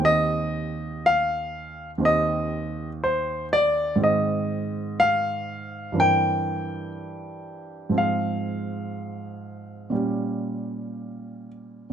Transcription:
<<
  \new Staff \with { instrumentName = "Grand piano" } { \time 4/4 \key c \minor \tempo 4 = 60 ees''4 f''4 ees''4 c''8 d''8 | \key f \minor ees''4 f''4 g''2 | f''2.~ f''8 r8 | }
  \new Staff \with { instrumentName = "Grand piano" } { \time 4/4 \key c \minor <ees, ees c' g'>2 <ees, ees c' g'>2 | \key f \minor <aes, ees c' aes'>2 <g, e c' bes'>2 | <aes, f c' aes'>2 <bes, g des' g'>2 | }
>>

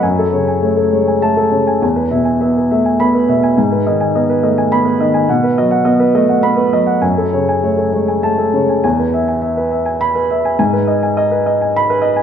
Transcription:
<<
  \new Staff \with { instrumentName = "Upright piano" } { \time 3/4 \key e \major \tempo 4 = 103 << { r2 a''8 r8 | r2 b''8 r8 | r2 b''8 r8 | r2 b''8 r8 |
r2 a''8 r8 | r2 b''8 r8 | r2 b''8 r8 | } \\ { gis''16 a'16 cis''16 gis''16 cis''16 a'16 cis''16 gis''8 a'16 cis''16 gis''16 | gis''16 b'16 e''16 gis''16 e''16 b'16 e''16 gis''8 b'16 e''16 gis''16 | gis''16 b'16 dis''16 gis''16 dis''16 b'16 dis''16 gis''8 b'16 dis''16 gis''16 | fis''16 b'16 dis''16 fis''16 dis''16 b'16 dis''16 fis''8 b'16 dis''16 fis''16 |
gis''16 a'16 cis''16 gis''16 cis''16 a'16 cis''16 gis''8 a'16 cis''16 gis''16 | gis''16 b'16 e''16 gis''16 e''16 b'16 e''16 gis''8 b'16 e''16 gis''16 | gis''16 b'16 dis''16 gis''16 dis''16 b'16 dis''16 gis''8 b'16 dis''16 gis''16 | } >> }
  \new Staff \with { instrumentName = "Upright piano" } { \clef bass \time 3/4 \key e \major fis,8 cis8 a8 gis8 a8 cis8 | e,8 b,8 b8 a8 b8 b,8 | gis,8 dis8 b8 a8 b8 dis8 | b,8 fis8 b8 a8 b8 fis8 |
fis,8 cis8 a8 gis8 a8 cis8 | e,2. | gis,2. | }
>>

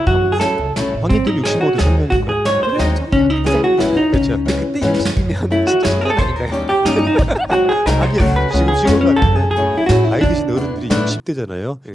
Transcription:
<<
  \new Staff \with { instrumentName = "Hollow-body jazz guitar" } { \time 3/4 \key cis \minor \tempo 4 = 178 fis'8. gis'16 a'4 r4 | bis8 dis'8 gis'8 fis'8 gis'8 r8 | fis'8 gis'8 cis''8 bis'8 dis''8 r8 | cis'8 dis'8 gis'8 fis'8 e'8 dis'8 |
cis'2~ cis'8 r8 | \key fis \minor r4 e'8 fis'8 gis'8 a'32 gis'32 a'16 | bis'8 ais'8 g'8 g'8 \tuplet 3/2 { dis'8 dis'8 dis'8 } | r4 fis'8 gis'8 ais'8 bis'8 |
cis''8 b'8 gis'8 gis'8 cis'8 cis'8 | a'8 gis'8 gis'8. e'16 fis'8 e'8 | d'2~ d'8 r8 | }
  \new Staff \with { instrumentName = "Steel-string acoustic guitar" } { \time 3/4 \key cis \minor r4 <fis a cis' e'>8 r8 <fis a cis' e'>8 r8 | r4 <fis gis bis dis'>8 r8 <fis gis bis dis'>8 r8 | r4 <fis gis bis dis'>8 r8 <fis gis bis dis'>8 r8 | r4 <e gis b cis'>8 r8 <e gis b cis'>8 r8 |
r4 <e gis b cis'>8 r8 <e gis b cis'>8 r8 | \key fis \minor r4 <fis a cis' e'>8 r8 <fis a cis' e'>8 r8 | r4 <g ais cis' dis'>8 r8 <g ais cis' dis'>8 r8 | r4 <fis gis bis dis'>8 r8 <fis gis bis dis'>8 r8 |
<fis a cis' fis'>4 <gis b cis' eis'>8 r8 <gis b cis' eis'>8 r8 | r4 <fis a cis' e'>8 r8 <fis a cis' e'>8 r8 | r4 <a b d' e'>8 r8 <a b d' e'>8 r8 | }
  \new Staff \with { instrumentName = "Upright bass" } { \clef bass \time 3/4 \key cis \minor fis,4. cis,8 b,,8 a,,8 | gis,2 dis,4 | gis,2 dis,4 | cis,2 gis,,4 |
cis,2 gis,8 fis,8 | \key fis \minor fis,2 fis,4 | dis,2 g,4 | gis,,2 bis,,4 |
cis,4 cis,4 eis,4 | fis,2 a,4 | e,2 a,4 | }
  \new DrumStaff \with { instrumentName = "Drums" } \drummode { \time 3/4 <hh bd>4 <hh sn>4 <hh sn>4 | <hh bd>4 <hh sn>4 <hh sn>4 | <hh bd>4 <hh sn>4 <hh sn>4 | <hh bd>4 <hh sn>4 <hh sn>4 |
<hh bd>4 <hh sn>4 \tuplet 3/2 { sn8 sn8 sn8 } | <hh bd>4 hh4 <hh sn>4 | <hh bd>4 hh4 <hh sn>4 | <hh bd>4 hh4 <hh sn>4 |
<hh bd>4 hh4 <hh sn>4 | <hh bd>4 hh4 <hh sn>4 | <hh bd>4 hh4 <hh sn>4 | }
>>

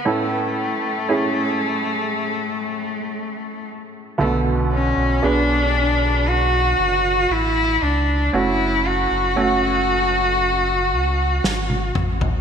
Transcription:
<<
  \new Staff \with { instrumentName = "Cello" } { \time 4/4 \key a \major \tempo 4 = 58 a2.~ a8 r8 | a8 cis'8 d'4 fis'4 e'8 d'8 | e'8 fis'2. r8 | }
  \new Staff \with { instrumentName = "Upright piano" } { \time 4/4 \key a \major <cis' e' a'>4 <cis' e' gis'>2 r4 | <d b a'>4 <b d' gis'>2 r4 | <a cis' fis'>4 <a cis' fis'>2 r4 | }
  \new Staff \with { instrumentName = "Upright piano" } { \clef bass \time 4/4 \key a \major a,4. r2 r8 | b,4. r2 r8 | r1 | }
  \new Staff \with { instrumentName = "Sub bass" } { \clef bass \time 4/4 \key a \major r1 | b,,8. b,,16 b,,4. fis,,8 a,,8 cis,8 | fis,,8. fis,,16 fis,,4. cis,8 gis,,8 a,,8 | }
  \new DrumStaff \with { instrumentName = "Drums" } \drummode { \time 4/4 r4 r4 r4 r4 | r4 r4 r4 r4 | r4 r4 r4 sn16 tommh16 toml16 tomfh16 | }
>>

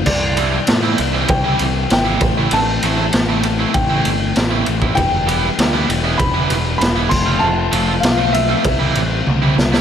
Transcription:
<<
  \new Staff \with { instrumentName = "Upright piano" } { \time 4/4 \key c \major \tempo 4 = 98 d''2 g''4 g''4 | a''2 g''4. r8 | g''4. r8 b''4 b''8 c'''8 | a''4 f''8 e''4 r4. | }
  \new Staff \with { instrumentName = "Overdriven electric guitar" } { \time 4/4 \key c \major <c e g c' e'>8 <e g c' e'>16 <g c' e'>16 <c e g c' e'>8 <e g c' e'>16 <g c' e'>8 <g c' e'>16 <e g c' e'>8 <c e g c' e'>8 <a, e a c' e'>16 <a c' e'>16 | <a, e a c' e'>8 <e a c' e'>16 <a c' e'>16 <a, e a c' e'>8 <e a c' e'>16 <a c' e'>8 <a c' e'>16 <e a c' e'>8 <a, e a c' e'>8 <e a c' e'>16 <a c' e'>16 | <e g b e'>8 <e g b e'>16 <g b e'>16 <e g b e'>8 <e g b e'>16 <g b e'>8 <g b e'>16 <e g b e'>8 <e g b e'>8 <f a c' f'>16 <a c' f'>16 | <f a c' f'>8 <f a c' f'>16 <a c' f'>16 <f a c' f'>8 <f a c' f'>16 <a c' f'>16 <c e g c' e'>16 <g c' e'>16 <e g c' e'>8 <c e g c' e'>8 <e g c' e'>16 <g c' e'>16 | }
  \new Staff \with { instrumentName = "Overdriven electric guitar" } { \time 4/4 \key c \major r8 <e g c' e'>16 r8 <e g c' e'>16 r16 <e g c' e'>16 r16 <e g c' e'>16 r8. <e g c' e'>16 r16 <e a c' e'>16 | r8 <e a c' e'>16 r8 <e a c' e'>16 r16 <e a c' e'>16 r16 <e a c' e'>16 r8. <e a c' e'>16 r16 <e a c' e'>16 | r8 <e g b e'>16 r8 <e g b e'>16 r16 <e g b e'>16 r16 <e g b e'>16 r8. <e g b e'>16 r16 <f a c' f'>16 | r8 <f a c' f'>16 r8 <f a c' f'>16 r16 <f a c' f'>16 r16 <e g c' e'>16 r8. <e g c' e'>16 r16 <e g c' e'>16 | }
  \new Staff \with { instrumentName = "Picked electric bass" } { \clef bass \time 4/4 \key c \major c,4 a,8 c,8 c,8 c,8 aes,,8 a,,8 | a,,8 a,,8 a,,4 a,,8 g,,8 a,,8 a,,8 | e,,4 d,8 e,,8 e,,8 e,,8 e,,8 f,,8 | f,,8 f,,8 b,,4 c,8 a,,8 c,8 c,8 | }
  \new DrumStaff \with { instrumentName = "Drums" } \drummode { \time 4/4 <cymc bd>8 cymr8 <cymr sn>8 cymr8 <bd cymr>8 cymr8 <cymr sn>8 <bd cymr>8 | cymr8 cymr8 <cymr sn>8 cymr8 <bd cymr>8 cymr8 <cymr sn>8 cymr16 bd16 | <bd cymr>8 cymr8 <cymr sn>8 cymr8 <bd cymr>8 cymr8 <cymr sn>8 <cymc bd>8 | r8 cymr8 <cymr sn>8 cymr8 <bd cymr>8 cymr8 tommh8 sn16 sn16 | }
>>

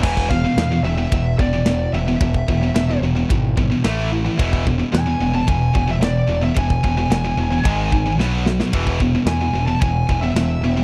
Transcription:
<<
  \new Staff \with { instrumentName = "Lead electric guitar" } { \time 4/4 \key e \major \tempo 4 = 110 gis''8 f''4 e''4 d''4 e''8~ | e''4. r2 r8 | r4 gis''8. a''16 gis''8. e''16 d''8. e''16 | gis''2. r4 |
r4 gis''8. a''16 gis''8. e''4~ e''16 | }
  \new Staff \with { instrumentName = "Distorted electric guitar" } { \clef bass \time 4/4 \key e \major <e, b, e>8 <e, b,>16 <e, b,>16 <e, b,>16 <e, b,>16 <e, b,>16 <e, b,>16 <e, b,>8 <e, b,>16 <e, b,>16 <e, b,>8 <e, b,>16 <e, b,>16 | <e, b,>8 <e, b,>16 <e, b,>16 <e, b,>16 <e, b,>16 <e, b,>16 <e, b,>16 <e, b,>8 <e, b,>16 <e, b,>16 <a, e a>8 <a, e>16 <a, e>16 | <e, b, e>8 <e, b,>16 <e, b,>16 <e, b,>16 <e, b,>16 <e, b,>16 <e, b,>16 <e, b,>8 <e, b,>16 <e, b,>16 <e, b,>8 <e, b,>16 <e, b,>16 | <e, b,>8 <e, b,>16 <e, b,>16 <e, b,>16 <e, b,>16 <e, b,>16 <e, b,>16 <gis, dis gis>8 <gis, dis>16 <gis, dis>16 <b, fis b>8 <b, fis>16 <b, fis>16 |
<e, b, e>8 <e, b,>16 <e, b,>16 <e, b,>16 <e, b,>16 <e, b,>16 <e, b,>16 <e, b,>8 <e, b,>16 <e, b,>16 <e, b,>8 <e, b,>16 <e, b,>16 | }
  \new Staff \with { instrumentName = "Distorted electric guitar" } { \clef bass \time 4/4 \key e \major <e, b, e>8 <e, b,>16 <e, b,>16 <e, b,>16 <e, b,>16 <e, b,>16 <e, b,>16 <e, b,>8 <e, b,>16 <e, b,>16 <e, b,>8 <e, b,>16 <e, b,>16 | <e, b,>8 <e, b,>16 <e, b,>16 <e, b,>16 <e, b,>16 <e, b,>16 <e, b,>16 <e, b,>8 <e, b,>16 <e, b,>16 <a, e a>8 <a, e>16 <a, e>16 | <e, b, e>8 <e, b,>16 <e, b,>16 <e, b,>16 <e, b,>16 <e, b,>16 <e, b,>16 <e, b,>8 <e, b,>16 <e, b,>16 <e, b,>8 <e, b,>16 <e, b,>16 | <e, b,>8 <e, b,>16 <e, b,>16 <e, b,>16 <e, b,>16 <e, b,>16 <e, b,>16 <gis, dis gis>8 <gis, dis>16 <gis, dis>16 <b, fis b>8 <b, fis>16 <b, fis>16 |
<e, b, e>8 <e, b,>16 <e, b,>16 <e, b,>16 <e, b,>16 <e, b,>16 <e, b,>16 <e, b,>8 <e, b,>16 <e, b,>16 <e, b,>8 <e, b,>16 <e, b,>16 | }
  \new Staff \with { instrumentName = "Picked electric bass" } { \clef bass \time 4/4 \key e \major e,,4 e,8 e,,8 e,,8 e,,8 e,,8 e,,8 | e,,8 e,,8 e,,8 e,,8 gis,,4 a,,4 | e,,4 e,8 e,,8 e,,8 e,,8 e,,8 e,,8 | e,,8 e,,8 e,,8 e,,8 gis,,4 b,,4 |
e,,4 e,8 e,,8 e,,8 e,,8 e,,8 e,,8 | }
  \new DrumStaff \with { instrumentName = "Drums" } \drummode { \time 4/4 <cymc bd>16 bd16 bd8 <rb sn>4 <bd rb>8 bd8 <rb sn>4 | <bd rb>16 bd16 bd8 <rb sn>4 <bd rb>8 bd8 <rb sn>4 | <bd rb>16 bd16 bd8 <rb sn>4 <bd rb>8 bd8 <rb sn>4 | <bd rb>16 bd16 bd8 <rb sn>4 <bd rb>8 bd8 sn8 sn16 sn16 |
<bd rb>16 bd16 bd8 <rb sn>4 <bd rb>8 bd8 <rb sn>4 | }
>>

